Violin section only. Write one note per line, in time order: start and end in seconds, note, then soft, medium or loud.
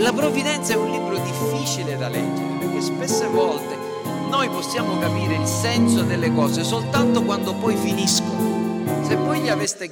0.00 0.19 D#4 medium
0.00 0.19 G4 medium
0.00 0.18 F5 medium
0.00 0.19 A5 medium
0.19 2.11 D4 medium
0.19 2.10 A4 medium
0.19 2.11 F5 medium
0.19 2.10 C6 medium
2.12 3.08 D#4 medium
2.12 3.08 F5 medium
2.12 3.08 C#6 medium
3.10 4.05 A4 medium
3.10 4.05 G#5 medium
3.10 5.96 C6 medium
4.06 5.97 F4 medium
4.06 5.97 D#5 medium
4.06 5.97 C#6 medium
5.98 7.88 G4 medium
5.98 7.89 C5 medium
5.98 8.84 E5 medium
5.98 7.89 A#5 medium
7.90 8.85 G4 medium
7.90 8.86 G5 medium
7.90 8.86 A5 medium
8.86 9.65 F#4 medium
8.86 9.65 D5 medium
8.86 9.65 D#5 medium
8.86 9.65 C6 medium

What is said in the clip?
la provvidenza è un libro difficile da leggere, perché spesse volte noi possiamo capire il senso delle cose soltanto quando poi finiscono. Se voi gli aveste